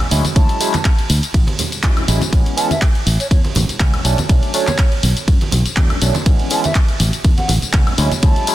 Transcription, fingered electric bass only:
0.11 D2
0.36 D2
1.10 D2
1.34 A1
2.08 A1
2.33 A1
3.06 A1
3.31 E2
3.56 A1
3.80 C#2
4.05 B1
4.29 B1
5.03 B1
5.28 F#2
5.52 B1
5.77 E2
6.02 B1
6.26 A1
7.00 A1
7.24 E2
7.49 A1
7.62 muted fingered electric bass stroke
7.74 C#2
7.98 D2
8.23 D2

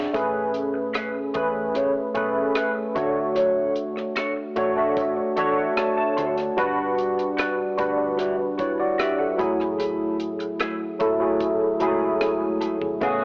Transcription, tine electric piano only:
Already playing: D4 F#4 G#4 D5 E5
0.13 A3 C#4 G#4 B4
1.35 A3 C#4 G#4 B4
2.15 A3 C#4 G#4 B4
2.95 A3 D4 F#4 C#5
4.56 A3 D4 F#4 C#5
4.76 A3 D4 F#4 E5
5.36 A3 D4 F#4 C#5 E5
5.57 F#5
5.77 A5
5.98 A5
6.57 G3 D4 F#4 B4
7.77 G3 D4 F#4 B4
8.60 E4 C#5
8.80 F#4 D5
8.99 G4 E5
9.19 A4 F#5
9.38 F#3 A3 E4 G#4
10.99 F#3 A3 E4 A4
11.19 F#3 A3 E4 G#4
11.80 F#3 G#3 E4 G#4
11.88 A3
13.01 C#3 A3 B3 G#4

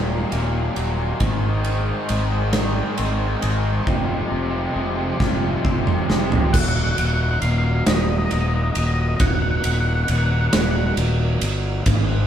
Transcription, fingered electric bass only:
Already playing: D#1
0.32 D#1
0.77 D#1
1.20 G#1
2.10 G#1
2.99 G#1
3.43 G#1
3.87 F1
4.32 F1
4.76 F1
5.20 F1
5.65 F1
6.09 F1
6.54 D#1
6.98 D#1
7.42 D#1
7.87 D#1
8.32 D#1
8.76 D#1
9.20 D#1
9.65 D#1
10.09 D#1
10.54 D#1
10.97 D#1
11.42 G1
11.86 G#1

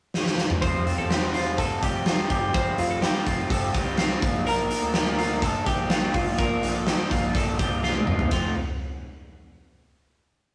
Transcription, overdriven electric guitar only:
0.61 F3 G3 C4 F4
0.85 G3 C4 F4
1.10 F3 G3 C4 F4
1.33 G3 C4 F4
1.57 F3 G3 C4 F4
1.81 G3 C4 F4
2.05 F3 G3 C4 F4
2.29 G3 C4 F4
2.54 F3 G3 C4 F4
2.77 G3 C4 F4
3.01 F3 G3 C4 F4
3.26 G3 C4 F4
3.50 F3 G3 C4 F4
3.74 G3 C4 F4
3.98 F3 G3 C4 F4
4.22 A#3 D4 F4
4.45 A#2 F3 A#3 D4 F4
4.69 A#3 D4 F4
4.93 F3 A#3 D4 F4
5.18 A#3 D4 F4
5.42 A#2 F3 A#3 D4 F4
5.66 A#3 D4 F4
5.90 F3 A#3 D4 F4
6.13 A#3 D4 F4
6.38 A#2 F3 A#3 D4 F4
6.62 A#3 D4 F4
6.85 F3 A#3 D4 F4
7.09 A#3 D4 F4
7.34 A#2 F3 A#3 D4 F4
7.58 A#3 D4 F4
7.82 F3 A#3 D4 F4
8.06 A#3 D4 F4
8.31 F3 A3 C4 F4

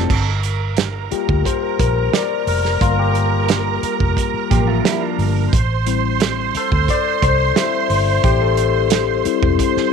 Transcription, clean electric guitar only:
Already playing: C4 A4
4.50 A#3 G4
4.67 A3 F4
4.84 G3 E4
5.01 F3 D4

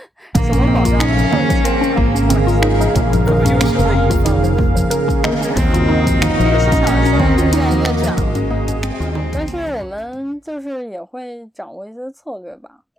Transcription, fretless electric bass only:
0.35 A#1
1.98 G#1
2.95 A#1
3.79 F1
5.56 D#2
6.39 A#1
7.19 D#2
8.17 G#1
9.00 D#2
9.48 C#2
10.13 G#2
10.45 C#2

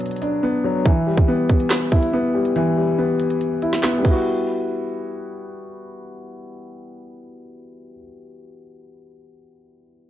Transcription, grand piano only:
Already playing: B2 F#3 B3 D4
0.22 D4
0.43 B3
0.64 F#3
0.86 E3
1.07 G3
1.28 B3
1.92 E4
2.13 B3
2.35 G3
2.56 E3
2.77 G3
2.98 B3
3.62 E4
3.84 B3
3.99 G3
4.03 B3
4.07 E4
4.11 F#4

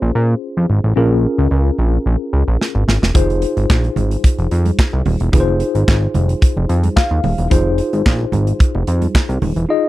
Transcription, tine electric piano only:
Already playing: C#4 F4 G#4 C5
0.96 C#4 F4 G#4 A#4
3.14 D#4 F4 G#4 C5
5.32 D#4 F4 G#4 B4
5.40 C5
6.96 F5
7.50 D#4 F4 G#4 C5
9.69 D#4 F4 G#4 D#5

